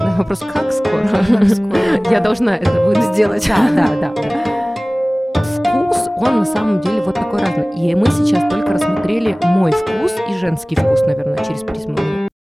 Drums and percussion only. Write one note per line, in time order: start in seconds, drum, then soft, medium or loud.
0.56 darbuka tek medium
0.56 frame drum medium
0.85 darbuka tek medium
0.85 frame drum medium
1.14 darbuka tek medium
1.14 frame drum medium
1.32 darbuka ka soft
1.46 darbuka ka soft
1.75 darbuka tek medium
1.75 frame drum medium
2.05 darbuka ka soft
2.36 darbuka ka soft
2.65 frame drum medium
2.65 darbuka dum medium
2.96 darbuka ka soft
3.25 darbuka tek medium
3.25 frame drum medium
3.55 darbuka tek medium
3.55 frame drum medium
3.86 darbuka tek medium
3.86 frame drum medium
4.00 darbuka ka soft
4.15 darbuka ka soft
4.45 darbuka tek medium
4.45 frame drum medium
4.75 darbuka ka soft
5.06 darbuka ka soft
5.35 darbuka dum medium
5.35 frame drum medium
5.95 darbuka tek medium
5.95 frame drum medium
6.25 darbuka tek medium
6.25 frame drum medium
6.56 darbuka tek medium
6.56 frame drum medium
6.71 darbuka ka soft
7.15 darbuka tek medium
7.15 frame drum medium
7.75 darbuka ka soft
8.05 darbuka dum medium
8.05 frame drum medium
8.36 darbuka ka soft
8.66 darbuka tek medium
8.66 frame drum medium
8.97 darbuka tek medium
8.97 frame drum medium
9.26 darbuka tek medium
9.26 frame drum medium
9.42 darbuka ka soft
9.57 darbuka ka soft
9.87 darbuka tek medium
9.87 frame drum medium
10.18 darbuka ka soft
10.47 darbuka ka soft
10.77 darbuka dum medium
10.77 frame drum medium
10.91 darbuka ka soft
11.07 darbuka ka soft
11.37 darbuka tek medium
11.37 frame drum medium
11.68 frame drum medium
11.97 darbuka tek medium
11.97 frame drum medium
12.12 darbuka ka soft